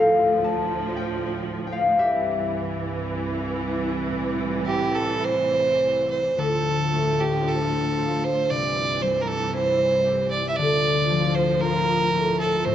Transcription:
0.00 1.96 D2 medium
0.00 1.94 A2 medium
0.00 1.95 F3 medium
0.00 2.12 A4 medium
0.00 1.59 F5 medium
0.44 1.89 A5 medium
0.97 1.67 G5 medium
1.67 3.22 G5 medium
1.72 2.05 F5 medium
1.97 6.33 C2 medium
1.97 4.09 G2 medium
1.97 6.34 E3 medium
1.97 5.20 G4 medium
1.97 5.20 E5 medium
4.10 6.35 A2 medium
4.66 4.96 G4 medium
4.95 5.26 A4 medium
5.25 6.10 C5 medium
6.11 6.41 C5 medium
6.36 8.47 D2 medium
6.36 8.48 A2 medium
6.36 8.55 D3 soft
6.36 8.47 F3 medium
6.36 7.22 A4 medium
6.92 10.25 A3 soft
7.20 7.50 G4 medium
7.43 10.23 D4 soft
7.48 8.25 A4 medium
7.97 9.60 F4 soft
8.24 8.51 C5 medium
8.48 10.54 C2 medium
8.48 10.54 G2 medium
8.48 10.63 C3 soft
8.48 10.54 E3 medium
8.48 9.03 D5 medium
9.02 10.63 G3 soft
9.02 9.23 C5 medium
9.22 9.29 A#4 medium
9.28 9.55 A4 medium
9.53 11.16 E4 medium
9.53 10.30 C5 medium
10.05 12.41 G4 soft
10.31 10.49 D5 medium
10.49 10.58 E5 medium
10.56 12.63 D2 medium
10.56 12.75 A2 medium
10.56 12.71 D3 medium
10.56 12.63 F3 medium
10.56 11.36 D5 loud
11.10 12.71 F3 soft
11.35 11.62 C5 medium
11.60 12.75 F4 medium
11.60 12.39 A#4 loud
12.14 12.75 A3 medium
12.40 12.66 A4 medium
12.65 12.75 A2 medium
12.65 12.75 E3 medium
12.65 12.75 C4 medium
12.65 12.75 C5 loud

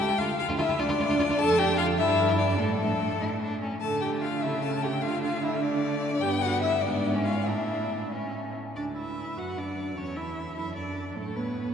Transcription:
0.00 0.19 G4 medium
0.00 0.20 G5 loud
0.09 0.14 C#2 medium
0.09 0.13 E4 medium
0.18 0.23 D2 medium
0.18 0.24 F4 medium
0.18 0.28 F4 loud
0.18 0.38 F5 loud
0.39 0.60 F4 medium
0.39 0.47 F5 loud
0.49 0.53 D2 medium
0.49 0.53 F4 medium
0.58 0.63 D2 medium
0.58 0.82 E4 medium
0.58 0.63 F4 medium
0.58 0.81 E5 loud
0.69 0.73 D2 medium
0.69 0.73 F4 medium
0.79 0.83 D2 loud
0.79 1.39 D4 loud
0.79 0.83 F4 loud
0.79 1.41 D5 loud
0.89 0.93 D2 medium
0.89 0.93 F4 medium
0.99 1.04 D2 medium
0.99 1.04 F4 medium
1.09 1.14 D2 loud
1.09 1.14 F4 medium
1.19 1.23 D2 medium
1.19 1.24 F4 medium
1.29 1.33 D2 medium
1.29 1.34 F4 medium
1.39 2.00 F2 medium
1.39 1.95 D4 medium
1.39 1.61 A4 loud
1.39 1.60 A5 loud
1.59 1.79 G4 loud
1.59 1.77 G5 loud
1.78 1.87 F4 loud
1.78 1.86 F5 loud
1.98 2.61 G2 loud
1.98 2.58 D4 medium
1.98 2.41 E4 loud
1.98 2.38 E5 loud
2.39 2.61 D4 medium
2.39 2.60 D5 loud
2.59 3.19 A2 medium
2.59 3.61 A3 medium
2.59 3.18 D4 medium
2.59 3.60 A4 medium
3.20 3.60 A2 medium
3.20 3.28 E4 medium
3.40 3.60 D4 medium
3.62 3.82 C#4 medium
3.81 4.46 D3 medium
3.81 5.00 A3 medium
3.81 4.03 A4 medium
3.81 4.00 A5 medium
4.01 4.25 G4 medium
4.01 4.09 G5 medium
4.22 4.43 F4 medium
4.22 4.44 F5 medium
4.42 5.05 C#3 medium
4.42 4.63 E4 medium
4.42 4.64 E5 medium
4.62 4.71 A4 medium
4.62 4.84 A5 medium
4.83 4.92 G4 medium
4.83 5.04 G5 medium
5.02 6.21 D3 medium
5.02 5.62 A3 medium
5.02 5.22 F4 medium
5.02 5.22 F5 loud
5.23 5.42 F4 medium
5.23 5.44 F5 medium
5.42 5.51 E4 medium
5.42 5.63 E5 medium
5.62 6.21 A3 medium
5.62 6.21 D4 medium
5.62 6.23 D5 loud
6.21 6.79 G2 medium
6.21 6.80 B3 medium
6.21 6.30 G4 loud
6.21 6.43 G5 loud
6.42 6.62 F#4 medium
6.42 6.61 F#5 loud
6.62 6.71 E4 medium
6.62 6.83 E5 loud
6.82 7.46 G#2 medium
6.82 7.17 B3 medium
6.82 7.27 D4 medium
6.82 7.24 D5 medium
7.16 7.49 C#4 medium
7.24 7.49 F4 medium
7.24 7.48 F5 medium
7.46 8.53 A2 medium
7.46 8.12 D4 medium
7.46 8.12 E4 medium
7.46 8.12 E5 medium
8.12 8.55 C#4 medium
8.76 9.34 D2 soft
8.76 8.95 D4 medium
8.76 9.98 B4 soft
8.76 8.84 D5 medium
8.96 9.38 E4 medium
8.96 9.40 E5 medium
9.37 9.96 F#2 soft
9.37 9.59 F#4 medium
9.37 9.60 F#5 medium
9.57 9.97 D4 medium
9.57 9.99 D5 medium
9.97 10.56 E2 medium
9.97 10.18 C#4 medium
9.97 11.16 A4 soft
9.97 10.18 C#5 medium
10.17 10.57 E4 medium
10.17 10.56 E5 medium
10.57 11.16 F#2 medium
10.57 10.65 E4 medium
10.57 10.75 E5 medium
10.76 11.19 D4 medium
10.76 11.15 D5 soft
11.15 11.74 A2 medium
11.15 11.38 A3 medium
11.15 11.38 A4 medium
11.15 11.74 C#5 soft
11.36 11.74 B3 medium
11.36 11.74 B4 medium

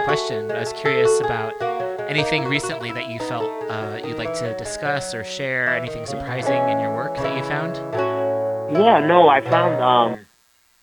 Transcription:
0.00 0.10 G#4 medium
0.09 0.37 A3 medium
0.09 0.81 F#4 medium
0.49 0.66 G#3 medium
0.66 1.35 A3 medium
0.85 1.04 A4 medium
1.05 1.24 F#4 medium
1.23 1.60 G#4 medium
1.61 1.80 A#3 medium
1.61 2.16 F#4 medium
1.80 1.98 F#3 soft
1.99 2.17 G#3 medium
2.18 2.91 A#3 medium
2.18 2.37 D#4 medium
2.38 2.45 E4 medium
2.45 2.54 F#4 medium
2.55 2.63 E4 soft
2.63 2.71 F#4 medium
2.72 2.80 E4 medium
2.81 2.89 F#4 soft
2.89 3.18 E4 medium
3.20 3.40 B3 soft
3.20 5.61 D#4 medium
3.40 3.60 A3 soft
3.61 3.81 G#3 soft
3.82 4.01 F#3 soft
4.04 4.23 D#3 medium
4.25 4.43 E3 soft
4.45 4.63 F#3 medium
4.65 4.84 G#3 soft
4.85 5.43 F#3 medium
5.66 5.85 E3 soft
5.87 6.06 D#3 soft
6.07 6.26 C#3 soft
6.27 6.45 B2 medium
6.39 6.42 C#3 medium
6.39 7.19 E3 soft
6.44 7.20 G#3 soft
6.44 7.21 C#4 medium
7.17 7.92 C#3 medium
7.17 7.95 E3 soft
7.22 7.94 G#3 soft
7.22 7.97 E4 medium
7.93 9.45 A2 medium
7.93 9.45 F#3 soft
7.97 9.47 C#4 soft
7.97 8.72 F#4 medium
8.75 9.49 E4 medium
9.46 10.15 B2 medium
9.46 10.15 F#3 soft
9.51 10.15 B3 soft
9.51 10.15 D#4 medium

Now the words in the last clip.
question. I was curious about anything recently that you felt uh, you'd like to discuss or share. Anything surprising in your work that you found? Yeah, no, I found, um,